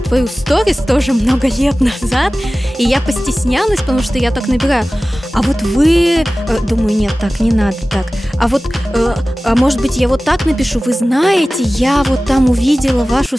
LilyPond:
<<
  \new Staff \with { instrumentName = "Synth arpeggio sound" } { \clef bass \time 4/4 \key f \minor \tempo 4 = 145 f16 f16 f16 r16 f16 aes16 r16 g16 f16 f16 f16 r16 f16 f16 g16 r16 | f16 ees16 f16 f'16 r16 aes16 g'16 c'16 f16 f16 f16 c'16 f16 aes16 g'16 f'16 | f16 f16 f16 r16 f16 aes16 r16 g16 f16 f16 aes16 f16 f'16 f16 f16 aes16 | f16 ees16 f16 f'16 f16 aes16 g'16 c'16 f16 f16 f16 c'16 f16 aes16 g'16 f'16 |
f16 f16 f16 r16 f16 aes16 r16 g16 f16 f16 f16 r16 f16 f16 g16 r16 | f16 ees16 f16 f'16 f16 aes16 g'16 c'16 f16 f16 f16 c'16 f16 aes16 g'16 f'16 | f16 f16 f16 r16 f16 aes16 r16 g16 f16 f16 f16 r16 f16 g16 f'16 f'16 | f16 ees16 f16 f'16 f16 aes16 g'16 c'16 f16 f16 f16 c'16 f16 aes16 g'16 f'16 | }
  \new Staff \with { instrumentName = "Analog synth bass" } { \clef bass \time 4/4 \key f \minor r16 f,,16 r16 f,,16 r8 f,,16 f,,16 r16 c,16 r16 f,,16 r8 f,,16 f,,16 | r16 f,,16 r16 f,,16 r8 f,,16 f,,16 r16 c,16 r16 f,,16 r8 f,,16 f,,16 | r16 f,,16 r16 f,,16 r8 f,,16 f,,16 r16 c,16 r16 f,,16 r8 f,16 f,,16 | r16 f,,16 r16 f,,16 r8 f,,16 f,,16 r16 c,16 r16 f,,16 r8 f,,16 f,,16 |
r16 f,,16 r16 f,,16 r8 f,,16 f,,16 r16 c,16 r16 f,,16 r8 f,,16 f,,16 | r16 f,,16 r16 f,,16 r8 f,,16 f,,16 r16 c,16 r16 f,,16 r8 f,,16 f,,16 | r16 f,,16 r16 f,,16 r8 f,,16 f,,16 r2 | r16 f,,16 r16 f,,16 r8 f,,16 f,,16 r16 c,16 r16 f,,16 r8 f,,16 f,,16 | }
  \new DrumStaff \with { instrumentName = "Drums" } \drummode { \time 4/4 <hh bd>16 hh16 hho16 hh16 <hc hh bd>16 hh16 hho16 hh16 <hh bd>16 hh16 hho16 hh16 <hc hh bd>16 hh16 hho16 hh16 | <hh bd>16 hh16 hho16 hh16 <hc hh bd>16 hh16 hho16 hh16 <hh bd>16 hh16 hho16 hh16 <hc hh bd>16 hh16 hho16 hh16 | <hh bd>16 hh16 hho16 hh16 <hc hh bd>16 hh16 <hc hho>16 hh16 <hh bd>16 hh16 hho16 hh16 <hc hh bd>16 hh16 hho16 hh16 | <hh bd>16 hh16 hho16 hh16 <hc hh bd>16 hh16 hho16 hh16 <hh bd>16 hh16 hho16 hh16 <hc hh bd>16 hh16 hho16 hh16 |
<hh bd>16 hh16 hho16 hh16 <hc hh bd>16 hh16 hho16 hh16 <hh bd>16 hh16 hho16 hh16 <hc hh bd>16 hh16 hho16 hh16 | <hh bd>16 hh16 hho16 hh16 <hc hh bd>16 hh16 hho16 hh16 <hh bd>16 hh16 hho16 hh16 <hc hh bd>16 hh16 hho16 hh16 | <hh bd>16 hh16 hho16 hh16 <hc hh bd>16 hh16 hho16 hh16 r4 \tuplet 3/2 { sn8 sn8 sn8 } | <cymc hh bd>16 hh16 hho16 hh16 <hc hh bd>16 hh16 hho16 hh16 <hh bd>16 hh16 hho16 hh16 <hc hh bd>16 hh16 hho16 hh16 | }
>>